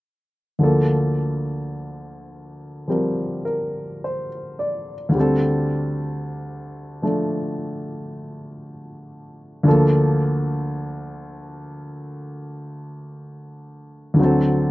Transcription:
grand piano
0.59 D2 D3 F3
0.63 A#3 A4
2.88 F3 G3 C4 A#4
3.45 A#4
4.04 C5
4.59 D5
5.09 D2 D3
5.15 G3 C4
5.20 A4
7.02 F3 A3 D4 A4
9.63 D2 D3 F3
9.68 A#3 A4
14.14 D2 D3
14.19 F#3 C4
14.24 A4

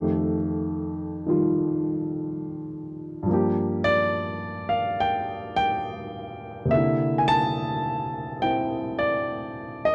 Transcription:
grand piano
Already playing: F2 D#3 A3 G4 F5
1.27 D#3 G3 F4
3.23 G2 F3
3.30 A#3 G4
3.84 D5
4.69 F5
5.00 G5
5.56 G5
6.65 C3 A#3
6.71 D3 E5
6.77 E4
7.18 G#5
7.28 A5
8.40 C4 E4 G5
8.99 D5
9.85 D#5

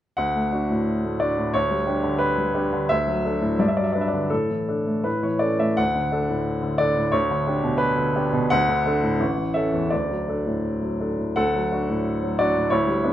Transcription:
grand piano
0.17 D2 F#5
0.35 A3
0.53 D4 F#4
0.70 A2
1.04 A3
1.20 D4 F#4 D5
1.38 A2
1.54 D2 C#5
1.71 G3
1.87 D4 G4
2.03 D3
2.19 B4
2.37 G3
2.54 D4 G4
2.72 D3
2.89 D2 E5
3.08 F#3
3.25 D4 A4
3.42 A2
3.59 G2 D5
3.68 E5
3.77 F#3 D5
3.83 E5
3.93 D4 B4 D5
4.01 E5
4.08 D5
4.13 D3
4.30 A2 A4
4.50 E3
4.68 D4 A4
4.86 A3
5.04 A2 B4
5.23 E3 C#5
5.39 C#4 A4 D5
5.59 A3 E5
5.77 D2 F#5
5.95 D3
6.12 D4 A4
6.29 A2
6.62 D3
6.78 D4 A4 D5
6.97 A2
7.12 D2 C#5
7.31 D3
7.47 D4 G4
7.63 B2
7.78 B4
7.97 D3
8.16 D4 G4
8.33 B2
8.50 D2 F#5
8.69 D3
8.86 D4 A4
9.03 A2
9.20 A1
9.37 E3
9.54 C#4 A4 E5
9.73 E2
9.90 D2 D5
10.09 F#3
10.28 D4 A4
10.46 A2
10.82 F#3
11.00 D4 A4
11.18 A2
11.36 D2 A4 F#5
11.54 F#3
11.72 D4 F#4
11.90 A2
12.23 F#3
12.39 D4 F#4 D5
12.56 A2
12.70 D2 E4 C#5
12.87 G3
13.04 B3 D4

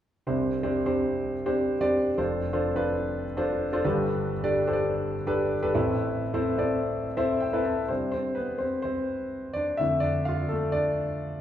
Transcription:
grand piano
0.27 C2 C3 C4 D4 G4 C5
0.63 C4 D4 G4 C5
0.86 C4 D4 G4 C5
1.46 C4 D4 G4 C5
1.81 C4 D4 G4 D5
2.18 F1 F2 D4 F4 A4 C5
2.53 D4 F4 A4 C5
2.76 D4 F4 A4 B4
3.37 D4 F4 A4 C5
3.73 D4 F4 A4 C5
3.84 G1 G2 D4 G4 A4 B4
4.44 D4 G4 A4 D5
4.67 D4 G4 A4 C5
4.73 D5
5.27 D4 G4 A4 B4
5.62 D4 G4 A4 B4
5.74 A1 A2 C4 E4 A4 B4
6.34 C4 E4 A4 C5
6.58 C4 E4 A4 D5
7.17 C4 E4 A4 C5 E5
7.40 G5
7.53 C4 E4 A4 B4
7.65 A5
7.88 C3 G3 C4 D4 C5
8.12 C4 C5
8.35 B3 B4
8.58 C4 C5
8.82 C4 C5
9.53 D4 D5
9.77 F2 D3 A3 E4 E5
10.00 D4 D5
10.25 F4 F5
10.49 A3 A4
10.72 D4 D5

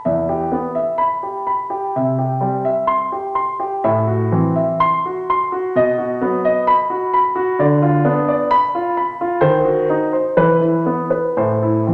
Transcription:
grand piano
0.05 E2 E5
0.29 G4
0.52 B3
0.75 E5
0.98 B5
1.23 G4
1.47 B5
1.70 G4
1.96 C3 E5
2.19 G4
2.40 G3 C4
2.65 E5
2.87 C6
3.12 G4
3.35 C6
3.60 G4
3.84 A2 E5
4.07 F#4
4.32 E3 C4
4.56 E5
4.80 C6
5.06 F#4
5.30 C6
5.52 F#4
5.75 B2 D#5
5.98 F#4
6.21 F#3 B3
6.45 D#5
6.67 B5
6.90 F#4
7.14 B5
7.36 F#4
7.59 D3 D5
7.82 F4
8.04 B3 D4
8.29 D5
8.51 B5
8.75 F4
8.97 B5
9.21 F4
9.41 D#3 C5
9.65 F#4
9.90 D#4
10.13 C5
10.37 E3 B4
10.61 E4
10.86 B3
11.10 B4
11.37 A2 C5
11.63 E4
11.87 E3 C4

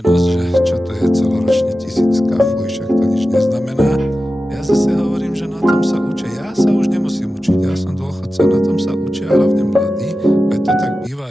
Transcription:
felt piano
0.05 F2 A4
0.54 C5
1.01 A3 C4 F4
1.48 C5
1.96 A3 C4 F4
2.40 C#5
2.89 A3 C4 F4
3.34 C5
3.79 C#2 A#4
4.69 G#3 C4 F4 G#4
5.62 G#3 C4 F4 G#5 C6
5.68 F6
6.58 G#3 C4 F4
7.48 F#2
8.39 G#3 C#4 F#4 A#4
9.31 G#3 C#4 F#4 C5
9.75 C#5
10.24 G#3 C#4 F#4
10.68 F#5

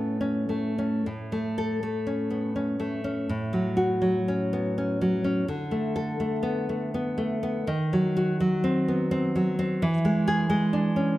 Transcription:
nylon-string guitar
Already playing: A2 A3 B3 C#4
0.21 C#4
0.49 A3
0.78 C#4
1.06 A2
1.32 A3
1.58 A4
1.83 A3
2.07 C#4
2.30 B3
2.56 C#4
2.80 A3
3.04 C#4
3.29 A2
3.53 F#3
3.77 F#4
4.02 F#3
4.28 C#4
4.53 B3
4.78 C#4
5.01 F#3
5.24 C#4
5.48 D3
5.71 A3
5.96 A4
6.20 A3
6.43 B3
6.69 A3
6.94 B3
7.18 A3
7.43 B3
7.67 D#3
7.93 F#3
8.17 F#4
8.40 F#3
8.64 C4
8.88 B3
9.11 C4
9.36 F#3
9.59 C4
9.82 E3
10.05 G#3
10.28 G#4
10.50 G#3
10.73 D4
10.96 C#4

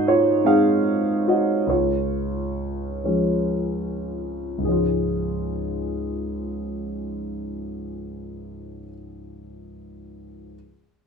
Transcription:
grand piano
Already playing: G#2 D#4 F#4 C5 D#5
0.07 F4 C#5
0.44 G#3 C4 D#4 G#4 F5
1.28 F#4 D#5
1.67 C#2 F4 C#5
3.04 F3 G#3 C#4
4.58 C#2 G#2
4.63 F3 G#3 G#4
4.69 C#4 F4

